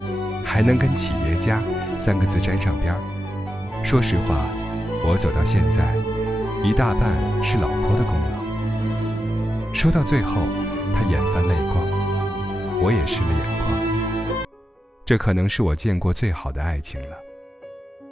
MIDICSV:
0, 0, Header, 1, 6, 480
1, 0, Start_track
1, 0, Tempo, 803213
1, 280, Time_signature, 4, 2, 24, 8
1, 2676, Tempo, 784314
1, 8778, End_track
2, 0, Start_track
2, 0, Title_t, "Violin section"
2, 0, Program_c, 0, 48
2, 43, Note_on_c, 0, 71, 48
2, 44, Note_on_c, 0, 83, 48
2, 161, Note_off_c, 0, 71, 0
2, 161, Note_off_c, 0, 83, 0
2, 174, Note_on_c, 0, 86, 47
2, 175, Note_on_c, 0, 74, 47
2, 289, Note_off_c, 0, 74, 0
2, 289, Note_off_c, 0, 86, 0
2, 296, Note_on_c, 0, 78, 50
2, 296, Note_on_c, 0, 81, 53
2, 403, Note_off_c, 0, 78, 0
2, 403, Note_off_c, 0, 81, 0
2, 418, Note_on_c, 0, 74, 45
2, 419, Note_on_c, 0, 78, 44
2, 530, Note_off_c, 0, 78, 0
2, 532, Note_off_c, 0, 74, 0
2, 537, Note_on_c, 0, 78, 43
2, 537, Note_on_c, 0, 81, 46
2, 652, Note_off_c, 0, 78, 0
2, 652, Note_off_c, 0, 81, 0
2, 662, Note_on_c, 0, 78, 46
2, 663, Note_on_c, 0, 74, 42
2, 772, Note_off_c, 0, 78, 0
2, 774, Note_off_c, 0, 74, 0
2, 778, Note_on_c, 0, 81, 49
2, 779, Note_on_c, 0, 78, 46
2, 883, Note_off_c, 0, 81, 0
2, 884, Note_off_c, 0, 78, 0
2, 900, Note_on_c, 0, 78, 48
2, 902, Note_on_c, 0, 74, 44
2, 1012, Note_off_c, 0, 78, 0
2, 1013, Note_off_c, 0, 74, 0
2, 1019, Note_on_c, 0, 81, 44
2, 1025, Note_on_c, 0, 78, 45
2, 1131, Note_off_c, 0, 81, 0
2, 1134, Note_off_c, 0, 78, 0
2, 1147, Note_on_c, 0, 78, 43
2, 1148, Note_on_c, 0, 74, 45
2, 1254, Note_off_c, 0, 74, 0
2, 1254, Note_off_c, 0, 78, 0
2, 1264, Note_on_c, 0, 71, 52
2, 1264, Note_on_c, 0, 83, 53
2, 1364, Note_off_c, 0, 71, 0
2, 1364, Note_off_c, 0, 83, 0
2, 1378, Note_on_c, 0, 86, 44
2, 1387, Note_on_c, 0, 74, 45
2, 1487, Note_off_c, 0, 86, 0
2, 1491, Note_off_c, 0, 74, 0
2, 1506, Note_on_c, 0, 71, 43
2, 1507, Note_on_c, 0, 83, 43
2, 1610, Note_off_c, 0, 71, 0
2, 1611, Note_off_c, 0, 83, 0
2, 1619, Note_on_c, 0, 86, 43
2, 1620, Note_on_c, 0, 74, 43
2, 1726, Note_off_c, 0, 86, 0
2, 1727, Note_off_c, 0, 74, 0
2, 1737, Note_on_c, 0, 83, 48
2, 1741, Note_on_c, 0, 71, 48
2, 1838, Note_off_c, 0, 83, 0
2, 1840, Note_off_c, 0, 71, 0
2, 1843, Note_on_c, 0, 74, 43
2, 1843, Note_on_c, 0, 86, 45
2, 1959, Note_off_c, 0, 74, 0
2, 1959, Note_off_c, 0, 86, 0
2, 1962, Note_on_c, 0, 83, 47
2, 1967, Note_on_c, 0, 71, 47
2, 2079, Note_off_c, 0, 83, 0
2, 2081, Note_off_c, 0, 71, 0
2, 2083, Note_on_c, 0, 86, 46
2, 2085, Note_on_c, 0, 74, 47
2, 2200, Note_off_c, 0, 86, 0
2, 2201, Note_off_c, 0, 74, 0
2, 2207, Note_on_c, 0, 84, 48
2, 2211, Note_on_c, 0, 81, 50
2, 2313, Note_off_c, 0, 81, 0
2, 2314, Note_off_c, 0, 84, 0
2, 2320, Note_on_c, 0, 81, 46
2, 2326, Note_on_c, 0, 79, 46
2, 2438, Note_off_c, 0, 81, 0
2, 2441, Note_off_c, 0, 79, 0
2, 2454, Note_on_c, 0, 84, 48
2, 2457, Note_on_c, 0, 81, 48
2, 2558, Note_off_c, 0, 81, 0
2, 2565, Note_off_c, 0, 84, 0
2, 2565, Note_on_c, 0, 81, 44
2, 2572, Note_on_c, 0, 79, 43
2, 2679, Note_off_c, 0, 81, 0
2, 2682, Note_off_c, 0, 79, 0
2, 2696, Note_on_c, 0, 81, 47
2, 2697, Note_on_c, 0, 84, 49
2, 2798, Note_off_c, 0, 81, 0
2, 2799, Note_off_c, 0, 84, 0
2, 2805, Note_on_c, 0, 81, 45
2, 2806, Note_on_c, 0, 79, 43
2, 2920, Note_off_c, 0, 81, 0
2, 2921, Note_off_c, 0, 79, 0
2, 2925, Note_on_c, 0, 84, 44
2, 2929, Note_on_c, 0, 81, 45
2, 3037, Note_off_c, 0, 81, 0
2, 3040, Note_off_c, 0, 84, 0
2, 3044, Note_on_c, 0, 81, 44
2, 3050, Note_on_c, 0, 79, 45
2, 3160, Note_off_c, 0, 81, 0
2, 3163, Note_off_c, 0, 79, 0
2, 3166, Note_on_c, 0, 84, 53
2, 3171, Note_on_c, 0, 81, 51
2, 3273, Note_off_c, 0, 84, 0
2, 3276, Note_off_c, 0, 81, 0
2, 3282, Note_on_c, 0, 79, 44
2, 3283, Note_on_c, 0, 81, 45
2, 3390, Note_off_c, 0, 81, 0
2, 3397, Note_on_c, 0, 81, 48
2, 3399, Note_off_c, 0, 79, 0
2, 3402, Note_on_c, 0, 84, 45
2, 3506, Note_off_c, 0, 81, 0
2, 3510, Note_on_c, 0, 79, 44
2, 3513, Note_on_c, 0, 81, 44
2, 3518, Note_off_c, 0, 84, 0
2, 3630, Note_off_c, 0, 81, 0
2, 3632, Note_off_c, 0, 79, 0
2, 3636, Note_on_c, 0, 84, 49
2, 3637, Note_on_c, 0, 81, 46
2, 3747, Note_off_c, 0, 84, 0
2, 3748, Note_off_c, 0, 81, 0
2, 3753, Note_on_c, 0, 79, 43
2, 3756, Note_on_c, 0, 81, 43
2, 3869, Note_off_c, 0, 81, 0
2, 3875, Note_off_c, 0, 79, 0
2, 3876, Note_on_c, 0, 84, 47
2, 3877, Note_on_c, 0, 81, 46
2, 3997, Note_off_c, 0, 81, 0
2, 3997, Note_off_c, 0, 84, 0
2, 3997, Note_on_c, 0, 79, 46
2, 4004, Note_on_c, 0, 81, 46
2, 4114, Note_on_c, 0, 80, 51
2, 4115, Note_on_c, 0, 83, 53
2, 4118, Note_off_c, 0, 79, 0
2, 4121, Note_off_c, 0, 81, 0
2, 4227, Note_off_c, 0, 80, 0
2, 4228, Note_off_c, 0, 83, 0
2, 4239, Note_on_c, 0, 76, 45
2, 4240, Note_on_c, 0, 80, 47
2, 4358, Note_off_c, 0, 76, 0
2, 4358, Note_off_c, 0, 80, 0
2, 4374, Note_on_c, 0, 80, 49
2, 4374, Note_on_c, 0, 83, 46
2, 4482, Note_off_c, 0, 80, 0
2, 4484, Note_off_c, 0, 83, 0
2, 4489, Note_on_c, 0, 80, 46
2, 4496, Note_on_c, 0, 76, 45
2, 4600, Note_off_c, 0, 80, 0
2, 4603, Note_off_c, 0, 76, 0
2, 4608, Note_on_c, 0, 80, 49
2, 4611, Note_on_c, 0, 83, 46
2, 4708, Note_off_c, 0, 80, 0
2, 4712, Note_off_c, 0, 83, 0
2, 4715, Note_on_c, 0, 80, 48
2, 4716, Note_on_c, 0, 76, 44
2, 4832, Note_off_c, 0, 76, 0
2, 4832, Note_off_c, 0, 80, 0
2, 4841, Note_on_c, 0, 83, 48
2, 4844, Note_on_c, 0, 80, 47
2, 4955, Note_off_c, 0, 83, 0
2, 4956, Note_off_c, 0, 80, 0
2, 4965, Note_on_c, 0, 80, 46
2, 4967, Note_on_c, 0, 76, 47
2, 5078, Note_off_c, 0, 80, 0
2, 5078, Note_on_c, 0, 84, 55
2, 5079, Note_off_c, 0, 76, 0
2, 5083, Note_on_c, 0, 72, 53
2, 5187, Note_off_c, 0, 84, 0
2, 5189, Note_off_c, 0, 72, 0
2, 5198, Note_on_c, 0, 81, 47
2, 5201, Note_on_c, 0, 76, 46
2, 5316, Note_off_c, 0, 81, 0
2, 5317, Note_off_c, 0, 76, 0
2, 5327, Note_on_c, 0, 72, 49
2, 5327, Note_on_c, 0, 84, 46
2, 5439, Note_on_c, 0, 76, 45
2, 5440, Note_off_c, 0, 84, 0
2, 5441, Note_off_c, 0, 72, 0
2, 5442, Note_on_c, 0, 81, 46
2, 5557, Note_off_c, 0, 76, 0
2, 5558, Note_off_c, 0, 81, 0
2, 5561, Note_on_c, 0, 84, 51
2, 5564, Note_on_c, 0, 72, 49
2, 5670, Note_off_c, 0, 84, 0
2, 5672, Note_off_c, 0, 72, 0
2, 5689, Note_on_c, 0, 76, 44
2, 5689, Note_on_c, 0, 81, 46
2, 5803, Note_off_c, 0, 76, 0
2, 5803, Note_off_c, 0, 81, 0
2, 5808, Note_on_c, 0, 84, 50
2, 5809, Note_on_c, 0, 72, 50
2, 5924, Note_off_c, 0, 72, 0
2, 5924, Note_off_c, 0, 84, 0
2, 5924, Note_on_c, 0, 76, 49
2, 5924, Note_on_c, 0, 81, 50
2, 6042, Note_off_c, 0, 76, 0
2, 6042, Note_off_c, 0, 81, 0
2, 6044, Note_on_c, 0, 74, 55
2, 6045, Note_on_c, 0, 83, 56
2, 6154, Note_off_c, 0, 74, 0
2, 6154, Note_off_c, 0, 83, 0
2, 6174, Note_on_c, 0, 79, 50
2, 6174, Note_on_c, 0, 86, 50
2, 6287, Note_off_c, 0, 79, 0
2, 6287, Note_off_c, 0, 86, 0
2, 6291, Note_on_c, 0, 74, 51
2, 6292, Note_on_c, 0, 83, 50
2, 6405, Note_off_c, 0, 74, 0
2, 6406, Note_off_c, 0, 83, 0
2, 6420, Note_on_c, 0, 86, 48
2, 6423, Note_on_c, 0, 79, 45
2, 6528, Note_on_c, 0, 74, 52
2, 6528, Note_on_c, 0, 83, 50
2, 6530, Note_off_c, 0, 86, 0
2, 6531, Note_off_c, 0, 79, 0
2, 6635, Note_off_c, 0, 74, 0
2, 6635, Note_off_c, 0, 83, 0
2, 6643, Note_on_c, 0, 86, 51
2, 6646, Note_on_c, 0, 79, 49
2, 6758, Note_off_c, 0, 86, 0
2, 6760, Note_off_c, 0, 79, 0
2, 6772, Note_on_c, 0, 83, 49
2, 6774, Note_on_c, 0, 74, 49
2, 6881, Note_off_c, 0, 83, 0
2, 6883, Note_off_c, 0, 74, 0
2, 6893, Note_on_c, 0, 86, 52
2, 6894, Note_on_c, 0, 79, 52
2, 6997, Note_off_c, 0, 79, 0
2, 7000, Note_off_c, 0, 86, 0
2, 7002, Note_on_c, 0, 83, 54
2, 7005, Note_on_c, 0, 79, 59
2, 7105, Note_off_c, 0, 83, 0
2, 7106, Note_off_c, 0, 79, 0
2, 7113, Note_on_c, 0, 76, 50
2, 7113, Note_on_c, 0, 79, 49
2, 7227, Note_off_c, 0, 76, 0
2, 7227, Note_off_c, 0, 79, 0
2, 7230, Note_on_c, 0, 83, 51
2, 7234, Note_on_c, 0, 79, 53
2, 7340, Note_off_c, 0, 79, 0
2, 7345, Note_off_c, 0, 83, 0
2, 7347, Note_on_c, 0, 79, 48
2, 7348, Note_on_c, 0, 76, 48
2, 7463, Note_off_c, 0, 79, 0
2, 7464, Note_off_c, 0, 76, 0
2, 7466, Note_on_c, 0, 83, 53
2, 7471, Note_on_c, 0, 79, 56
2, 7571, Note_off_c, 0, 79, 0
2, 7575, Note_off_c, 0, 83, 0
2, 7575, Note_on_c, 0, 76, 48
2, 7578, Note_on_c, 0, 79, 51
2, 7694, Note_off_c, 0, 79, 0
2, 7698, Note_off_c, 0, 76, 0
2, 7701, Note_on_c, 0, 83, 52
2, 7702, Note_on_c, 0, 79, 53
2, 7819, Note_off_c, 0, 79, 0
2, 7822, Note_off_c, 0, 83, 0
2, 7826, Note_on_c, 0, 79, 52
2, 7827, Note_on_c, 0, 76, 50
2, 7944, Note_off_c, 0, 76, 0
2, 7944, Note_off_c, 0, 79, 0
2, 7944, Note_on_c, 0, 84, 60
2, 7947, Note_on_c, 0, 81, 57
2, 8054, Note_off_c, 0, 84, 0
2, 8056, Note_off_c, 0, 81, 0
2, 8068, Note_on_c, 0, 81, 52
2, 8069, Note_on_c, 0, 79, 51
2, 8185, Note_off_c, 0, 81, 0
2, 8186, Note_off_c, 0, 79, 0
2, 8199, Note_on_c, 0, 84, 54
2, 8205, Note_on_c, 0, 81, 54
2, 8309, Note_off_c, 0, 81, 0
2, 8312, Note_off_c, 0, 84, 0
2, 8316, Note_on_c, 0, 81, 52
2, 8318, Note_on_c, 0, 79, 50
2, 8419, Note_off_c, 0, 81, 0
2, 8427, Note_on_c, 0, 81, 54
2, 8431, Note_on_c, 0, 84, 54
2, 8433, Note_off_c, 0, 79, 0
2, 8540, Note_off_c, 0, 81, 0
2, 8542, Note_off_c, 0, 84, 0
2, 8551, Note_on_c, 0, 81, 52
2, 8553, Note_on_c, 0, 79, 50
2, 8672, Note_off_c, 0, 81, 0
2, 8673, Note_off_c, 0, 79, 0
2, 8680, Note_on_c, 0, 81, 53
2, 8682, Note_on_c, 0, 84, 52
2, 8778, Note_off_c, 0, 81, 0
2, 8778, Note_off_c, 0, 84, 0
2, 8778, End_track
3, 0, Start_track
3, 0, Title_t, "Violin section"
3, 0, Program_c, 1, 48
3, 29, Note_on_c, 1, 78, 63
3, 277, Note_off_c, 1, 78, 0
3, 282, Note_on_c, 1, 76, 72
3, 998, Note_on_c, 1, 78, 66
3, 1005, Note_off_c, 1, 76, 0
3, 1118, Note_off_c, 1, 78, 0
3, 1121, Note_on_c, 1, 76, 59
3, 1241, Note_off_c, 1, 76, 0
3, 1243, Note_on_c, 1, 74, 60
3, 1940, Note_off_c, 1, 74, 0
3, 2202, Note_on_c, 1, 76, 74
3, 2894, Note_off_c, 1, 76, 0
3, 2918, Note_on_c, 1, 83, 65
3, 3157, Note_off_c, 1, 83, 0
3, 3160, Note_on_c, 1, 81, 61
3, 3876, Note_on_c, 1, 79, 62
3, 3878, Note_off_c, 1, 81, 0
3, 4118, Note_off_c, 1, 79, 0
3, 4126, Note_on_c, 1, 78, 76
3, 5055, Note_off_c, 1, 78, 0
3, 5080, Note_on_c, 1, 76, 58
3, 5801, Note_off_c, 1, 76, 0
3, 6043, Note_on_c, 1, 74, 79
3, 6734, Note_off_c, 1, 74, 0
3, 6765, Note_on_c, 1, 81, 72
3, 6995, Note_off_c, 1, 81, 0
3, 7001, Note_on_c, 1, 79, 66
3, 7706, Note_off_c, 1, 79, 0
3, 7712, Note_on_c, 1, 78, 68
3, 7947, Note_off_c, 1, 78, 0
3, 7949, Note_on_c, 1, 76, 85
3, 8671, Note_on_c, 1, 84, 82
3, 8674, Note_off_c, 1, 76, 0
3, 8778, Note_off_c, 1, 84, 0
3, 8778, End_track
4, 0, Start_track
4, 0, Title_t, "Viola section"
4, 0, Program_c, 2, 48
4, 40, Note_on_c, 2, 66, 77
4, 279, Note_on_c, 2, 64, 82
4, 282, Note_off_c, 2, 66, 0
4, 989, Note_off_c, 2, 64, 0
4, 1006, Note_on_c, 2, 66, 74
4, 1124, Note_off_c, 2, 66, 0
4, 1141, Note_on_c, 2, 64, 68
4, 1251, Note_off_c, 2, 64, 0
4, 1256, Note_on_c, 2, 62, 69
4, 1961, Note_off_c, 2, 62, 0
4, 2213, Note_on_c, 2, 64, 76
4, 2900, Note_off_c, 2, 64, 0
4, 2928, Note_on_c, 2, 71, 80
4, 3155, Note_on_c, 2, 69, 76
4, 3158, Note_off_c, 2, 71, 0
4, 3875, Note_off_c, 2, 69, 0
4, 3876, Note_on_c, 2, 67, 75
4, 4107, Note_on_c, 2, 66, 86
4, 4118, Note_off_c, 2, 67, 0
4, 5045, Note_off_c, 2, 66, 0
4, 5068, Note_on_c, 2, 64, 71
4, 5795, Note_off_c, 2, 64, 0
4, 5991, Note_on_c, 2, 64, 55
4, 6036, Note_off_c, 2, 64, 0
4, 6040, Note_on_c, 2, 62, 84
4, 6757, Note_off_c, 2, 62, 0
4, 6762, Note_on_c, 2, 69, 83
4, 6989, Note_off_c, 2, 69, 0
4, 6995, Note_on_c, 2, 67, 77
4, 7703, Note_off_c, 2, 67, 0
4, 7709, Note_on_c, 2, 66, 82
4, 7941, Note_off_c, 2, 66, 0
4, 7954, Note_on_c, 2, 64, 92
4, 8677, Note_off_c, 2, 64, 0
4, 8678, Note_on_c, 2, 72, 89
4, 8778, Note_off_c, 2, 72, 0
4, 8778, End_track
5, 0, Start_track
5, 0, Title_t, "Cello section"
5, 0, Program_c, 3, 48
5, 0, Note_on_c, 3, 43, 62
5, 226, Note_off_c, 3, 43, 0
5, 284, Note_on_c, 3, 42, 59
5, 710, Note_off_c, 3, 42, 0
5, 769, Note_on_c, 3, 42, 60
5, 1188, Note_off_c, 3, 42, 0
5, 1254, Note_on_c, 3, 43, 64
5, 1665, Note_off_c, 3, 43, 0
5, 1724, Note_on_c, 3, 43, 61
5, 2144, Note_off_c, 3, 43, 0
5, 2201, Note_on_c, 3, 45, 56
5, 2621, Note_off_c, 3, 45, 0
5, 2682, Note_on_c, 3, 45, 57
5, 3103, Note_off_c, 3, 45, 0
5, 3167, Note_on_c, 3, 45, 62
5, 3584, Note_off_c, 3, 45, 0
5, 3639, Note_on_c, 3, 45, 61
5, 4063, Note_off_c, 3, 45, 0
5, 4127, Note_on_c, 3, 44, 60
5, 4543, Note_off_c, 3, 44, 0
5, 4599, Note_on_c, 3, 44, 59
5, 5016, Note_off_c, 3, 44, 0
5, 5077, Note_on_c, 3, 45, 65
5, 5501, Note_off_c, 3, 45, 0
5, 5559, Note_on_c, 3, 45, 62
5, 5985, Note_off_c, 3, 45, 0
5, 6041, Note_on_c, 3, 43, 65
5, 6464, Note_off_c, 3, 43, 0
5, 6525, Note_on_c, 3, 43, 67
5, 6938, Note_off_c, 3, 43, 0
5, 6992, Note_on_c, 3, 43, 74
5, 7405, Note_off_c, 3, 43, 0
5, 7466, Note_on_c, 3, 43, 67
5, 7888, Note_off_c, 3, 43, 0
5, 7952, Note_on_c, 3, 45, 69
5, 8373, Note_off_c, 3, 45, 0
5, 8436, Note_on_c, 3, 45, 69
5, 8778, Note_off_c, 3, 45, 0
5, 8778, End_track
6, 0, Start_track
6, 0, Title_t, "Double bass section"
6, 0, Program_c, 4, 48
6, 0, Note_on_c, 4, 31, 57
6, 225, Note_off_c, 4, 31, 0
6, 280, Note_on_c, 4, 30, 61
6, 708, Note_off_c, 4, 30, 0
6, 769, Note_on_c, 4, 30, 56
6, 1188, Note_off_c, 4, 30, 0
6, 1248, Note_on_c, 4, 31, 65
6, 1662, Note_off_c, 4, 31, 0
6, 1721, Note_on_c, 4, 31, 59
6, 2142, Note_off_c, 4, 31, 0
6, 2201, Note_on_c, 4, 33, 64
6, 2621, Note_off_c, 4, 33, 0
6, 2679, Note_on_c, 4, 33, 61
6, 3102, Note_off_c, 4, 33, 0
6, 3167, Note_on_c, 4, 33, 67
6, 3584, Note_off_c, 4, 33, 0
6, 3634, Note_on_c, 4, 33, 56
6, 4060, Note_off_c, 4, 33, 0
6, 4124, Note_on_c, 4, 32, 68
6, 4541, Note_off_c, 4, 32, 0
6, 4602, Note_on_c, 4, 32, 62
6, 5017, Note_off_c, 4, 32, 0
6, 5077, Note_on_c, 4, 33, 67
6, 5501, Note_off_c, 4, 33, 0
6, 5561, Note_on_c, 4, 33, 63
6, 5985, Note_off_c, 4, 33, 0
6, 6051, Note_on_c, 4, 31, 66
6, 6469, Note_off_c, 4, 31, 0
6, 6531, Note_on_c, 4, 31, 64
6, 6941, Note_off_c, 4, 31, 0
6, 7000, Note_on_c, 4, 31, 76
6, 7409, Note_off_c, 4, 31, 0
6, 7469, Note_on_c, 4, 31, 68
6, 7889, Note_off_c, 4, 31, 0
6, 7955, Note_on_c, 4, 33, 76
6, 8375, Note_off_c, 4, 33, 0
6, 8440, Note_on_c, 4, 33, 69
6, 8778, Note_off_c, 4, 33, 0
6, 8778, End_track
0, 0, End_of_file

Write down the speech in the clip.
还能跟企业家三个字沾上边儿。说实话，我走到现在，一大半是老婆的功劳。说到最后，他眼泛泪光，我也湿了眼眶。这可能是我见过最好的爱情了。